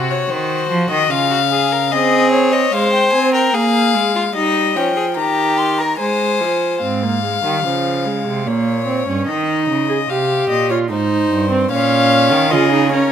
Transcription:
Already playing: cello C3, violin F#4
0.10 violin C#5
0.30 cello D#3, violin C5
0.70 cello F3
0.90 cello D#3, violin D#5
1.10 cello C#3, violin F4 F5
1.31 violin F#4
1.52 violin G#4
1.72 violin A#4
1.92 viola C4, violin G#4 D#5
2.32 violin C#5
2.52 violin C#5 D#5
2.72 viola G#3, violin C5 F5
2.92 violin G5
3.13 viola C4, violin G#5
3.34 violin A#4 G5
3.54 viola A#3, violin G#4 F5
3.94 viola G#3
4.15 violin F4
4.34 viola G3, violin D#4 D#5
4.76 viola F3, violin C#4 G5
4.96 violin G#4
5.17 viola D#3, violin G4 A#5
5.57 violin C6
5.78 violin A#4 A#5
5.99 viola G#3, violin C5 G#5
6.40 viola F3
6.81 cello G#2, viola C4, violin F5
7.03 viola A#3
7.24 viola G#3
7.44 cello D#3, viola G3
7.64 cello C#3, viola F3
8.06 viola G#3
8.27 cello C3
8.46 cello A#2, viola A#3, violin C#5
8.86 viola C4
9.07 cello G2, viola C#4
9.27 cello D#3, viola D#4, violin D#5
9.69 cello C#3
9.89 viola G#4
10.08 cello C3, viola G4, violin F5
10.49 cello A#2, violin D#5
10.70 viola F4, violin C#5
10.90 cello G#2, viola D#4, violin C5
11.31 cello G2
11.51 viola C4
11.70 cello A#2, viola C#4, violin C#5 F5
12.31 cello D#3
12.51 cello C#3, viola F4, violin G#4 D#5
12.72 viola D#4
12.92 viola C#4, violin A#4 C#5

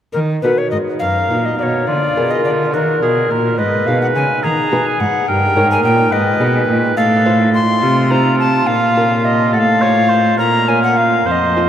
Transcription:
0.13 cello D#3, lute D#3, recorder A#4
0.42 cello B2, lute B2 D#4 F#4 A#4, recorder B4
0.58 recorder C#5
0.71 cello G#2, lute G#2, recorder D#5
0.99 cello F#2, lute F#2, oboe A#4, recorder F5
1.30 cello A#2, lute A#2 D#4 F#4 A#4
1.45 recorder D#5
1.58 cello B2, lute B2, recorder D5
1.63 recorder C#5
1.87 lute D3, cello D3, oboe F4, recorder D5
2.16 lute B2 F4 G#4 A#4, cello B2
2.31 recorder D#5
2.44 lute D3, cello D3, recorder D5
2.73 lute D#3, cello D#3, oboe F#4, recorder A#4
3.02 lute B2 D#4 F#4 A#4, cello B2, oboe G#4
3.30 lute A#2, cello A#2, oboe A#4
3.58 lute G#2, cello G#2, oboe B4, recorder D#5
3.87 lute B2 D#4 G#4 B4, cello B2, recorder F5
4.01 recorder F#5
4.15 lute C#3, cello C#3, recorder G#5
4.43 lute D#3, cello D#3, oboe G#4, recorder A#5
4.71 lute B2 D#4 G#4 B4, cello B2
4.87 recorder G#5
5.00 lute G#2, cello G#2, recorder F#5
5.28 lute G2, cello G2, oboe A#4, recorder G5
5.55 cello G#2, lute G#2 D#4 A#4 C#5
5.71 recorder G#5
5.84 cello A#2, lute A#2, recorder G5
6.11 cello G#2, lute G#2, oboe B4, recorder D#5
6.40 cello B2, lute B2 D#4 G#4 B4
6.68 cello A#2, lute A#2
6.97 cello A2, lute A2, oboe A4, recorder F5
7.25 lute D#4 F4 C5
7.54 recorder C6
7.82 lute C3, cello C3, oboe F4
8.10 lute D#4 F4 C5, recorder A#5
8.40 recorder A5
8.67 cello A#2, lute A#2, recorder F5
8.96 lute C#4 F4 A#4
9.25 recorder D#5
9.53 lute A2, cello A2, oboe A4, recorder F#5
9.59 recorder F5
9.81 lute C4 F4 C5, oboe C#5
10.09 oboe C5
10.38 lute A#2, cello A#2, oboe A#4, recorder A#5
10.68 lute C#4 F4 A#4, recorder G#5
10.83 recorder F#5
10.97 recorder F5
11.26 cello F2, lute F2, oboe C5, recorder F5
11.31 recorder D#5
11.56 lute C4 F4 A4

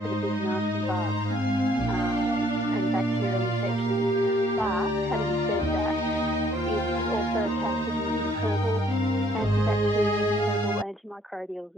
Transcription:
Already playing: cello section G#2, viola section D#4, violin section C5 D#5
0.34 violin section D#5
0.83 violin section C5 A#5
1.31 viola section C4, violin section F5 G#5
1.80 double bass section A#1, cello section A#2, viola section D4, violin section G5
2.27 violin section F5
2.74 violin section D5
3.22 viola section F4
3.70 viola section G4, violin section A#4
4.17 violin section A#4
4.64 cello section D2, violin section D5 A#5
5.12 viola section F4, violin section D5
5.59 double bass section D#2, cello section D#2, viola section D#4, violin section D#5 G5
6.54 viola section F4, violin section C5 G5
7.00 violin section A#4 G#5
7.45 viola section D#4, violin section C5 A#5
7.92 violin section A#4
8.40 cello section G2, violin section G5
8.89 viola section C4, violin section F5
9.41 double bass section G#1, cello section G#2, viola section G#4, violin section C5 D#5
9.90 violin section D#5 G#5
10.37 violin section F5

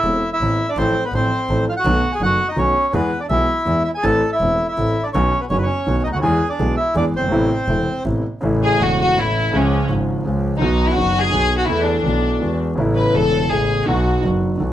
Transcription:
Already playing: bandoneon E4 E5
0.04 double bass E1, grand piano E1 E2 E3 B3 C4 A4
0.33 bandoneon E4 E5
0.41 double bass A1, grand piano A1 A2 E3 B3 C4 A4
0.69 bandoneon D4 D5
0.77 double bass A1, grand piano A1 A2 F3 A3 C4 A4, bandoneon C4 C5
1.05 bandoneon B3 B4
1.12 double bass A1, grand piano A1 A2 F3 A3 C4 A4, bandoneon C5
1.17 bandoneon C4
1.49 double bass A1, grand piano A1 A2 F3 A3 C4 A4
1.69 bandoneon F4 F5
1.77 bandoneon F#4 F#5
1.85 double bass B1, grand piano B1 B2 D#3 A3 B3 F#4
2.12 bandoneon G#4 G#5
2.21 double bass F#1, grand piano F#1 F#2 D#3 A3 B3 F#4, bandoneon F#5
2.25 bandoneon F#4
2.49 bandoneon D#4 D#5
2.56 grand piano B1 B2 D#3 A3 B3 F#4, double bass B1, bandoneon C#5
2.61 bandoneon C#4
2.93 double bass E2, grand piano E2 E3 G#3 B3 G#4, bandoneon B3 B4
3.20 bandoneon D4 D5
3.29 grand piano B1 B2 E3 G#3 B3 G#4, double bass B1, bandoneon E4 E5
3.65 grand piano E2 E3 G#3 B3 G#4, double bass E2
3.84 bandoneon E4 E5
3.95 bandoneon G#4 G#5
4.03 grand piano A1 A2 E3 A3 C4 A4, double bass A1, bandoneon A4 A5
4.32 bandoneon E4 E5
4.41 double bass E1, grand piano E1 E2 E3 A3 C4 A4
4.68 bandoneon E4 E5
4.77 grand piano A1 A2 E3 A3 C4 A4, double bass A1
5.03 bandoneon D4 D5
5.13 double bass B1, grand piano B1 B2 D#3 F#3 B3 F#4, bandoneon C#4 C#5
5.40 bandoneon B3 B4
5.49 grand piano F#1 F#2 D#3 F#3 B3 F#4, double bass F#1, bandoneon C#4 C#5
5.58 bandoneon B4
5.63 bandoneon C#4 C#5
5.86 grand piano B1 B2 D#3 F#3 B3 F#4, double bass B1
6.04 double bass D2, bandoneon D#4 D#5
6.10 grand piano C#2 D2, bandoneon F#5
6.15 bandoneon F#4
6.20 grand piano D#2 E2 E3 G#3, bandoneon G#5
6.24 double bass E2, grand piano B3 G#4, bandoneon G#4
6.49 bandoneon D4 D5
6.59 grand piano B1 B2 E3 G#3 B3 G#4, double bass B1
6.77 bandoneon E4 E5
6.95 grand piano E2 E3 G#3 B3 G#4, double bass E2, bandoneon D4 D5
7.14 double bass G1, bandoneon C4 C5
7.19 grand piano F#1
7.23 grand piano G1
7.28 grand piano G#1 A1 C3 A3 B3, double bass A1
7.32 grand piano A2 E4
7.69 double bass E1, grand piano E1 E2 C3 A3 B3 E4
8.04 grand piano A1 A2 C3 A3 B3 E4, double bass A1
8.41 double bass A1, grand piano A1 A2 C#3 E3 A3
8.45 grand piano E4
8.63 violin section G#4
8.77 grand piano E1 E2 C#3 E3 A3, double bass E1
8.82 grand piano E4, violin section F#4
9.01 violin section F#4
9.14 grand piano A1 A2 C#3 E3 A3 E4, double bass A1
9.19 violin section E4
9.51 double bass C#2, grand piano C#2 C#3 F3 G#3
9.55 violin section C#4, grand piano F4
9.87 double bass G#1, grand piano G#1 G#2 C#3 F3 G#3 F4
10.25 double bass C#2, grand piano C#2 C#3 F3 G#3 F4
10.59 double bass B1, grand piano B1 B2 D#3 F#3 B3, violin section D#4
10.63 grand piano F#4
10.87 violin section E4
10.95 double bass F#1, grand piano F#1 F#2 D#3 F#3 B3, violin section F#4
10.99 grand piano F#4
11.21 violin section G#4
11.31 double bass B1, grand piano B1 B2 D#3 F#3 B3 F#4
11.58 violin section F#4
11.67 double bass E2, grand piano E2 E3 A3 B3 A4, violin section E4
11.84 violin section D4
12.04 double bass B1, grand piano B1 B2 E3 A3 B3 A4
12.40 double bass E2, grand piano E2 E3 G#3 B3 F#4
12.75 double bass A1, grand piano A1 A2 C#3 A3 B3
12.80 grand piano E4
12.96 violin section B4
13.12 grand piano E1 E2 C#3 A3 B3, double bass E1, violin section A4
13.16 grand piano E4
13.48 grand piano A1 A2 C#3 A3 B3 E4, double bass A1, violin section G#4
13.86 double bass B1, grand piano B1 B2 D#3 F#3 B3, violin section F#4
13.90 grand piano F#4
14.21 double bass F#1, grand piano F#1 F#2 D#3 F#3 B3
14.25 grand piano F#4
14.58 double bass B1, grand piano B1 B2 D#3 F#3 B3
14.62 grand piano F#4

